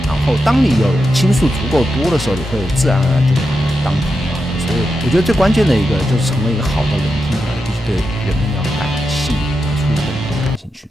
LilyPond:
<<
  \new Staff \with { instrumentName = "Distorted electric guitar" } { \clef bass \time 4/4 \key d \minor \tempo 4 = 91 d,4 c4 d,4 bes,4 | c4 d,4 f,4 e,4 | d,4 c4 d,4 bes,4 | a,8 c8 d2 a,8 c8 | }
  \new Staff \with { instrumentName = "Distorted electric guitar" } { \clef bass \time 4/4 \key d \minor d,4 c4 d,4 bes,4 | c4 d,4 f,4 e,4 | d,4 c4 d,4 bes,4 | a,8 c8 d2 a,8 c8 | }
  \new Staff \with { instrumentName = "Fingered electric bass" } { \clef bass \time 4/4 \key d \minor d,,4 c,4 d,,4 bes,,4 | c,4 d,,4 f,,4 e,,4 | d,,4 c,4 d,,4 bes,,4 | a,,8 c,8 d,2 a,,8 c,8 | }
  \new DrumStaff \with { instrumentName = "Drums" } \drummode { \time 4/4 <bd cymr>8 cymr8 <cymr sn>8 cymr8 <bd cymr>8 cymr8 <cymr sn>8 cymr8 | <bd cymr>8 cymr8 <cymr sn>8 cymr8 <bd cymr>8 cymr8 <cymr sn>8 cymr8 | <bd cymr>8 cymr8 <cymr sn>8 cymr8 <bd cymr>8 cymr8 <cymr sn>8 cymr8 | <bd cymr>8 <bd cymr>8 <cymr sn>8 cymr8 <bd cymr>8 cymr8 <cymr sn>8 sn16 tomfh16 | }
>>